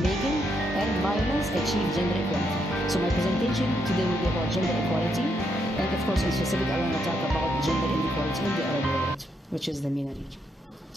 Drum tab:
CC |x---x---x---x---|x---x---x---x---|x---x---x---x---|
SD |--------o----o--|--------o----o--|--------o----o--|
BD |o-----o---------|o-----o---------|o-----o---------|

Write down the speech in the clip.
making and violence achieve gender equality so my presentation today will be about gender equality and of course in specific i want to talk about gender inequality in the arab world which is the MENA region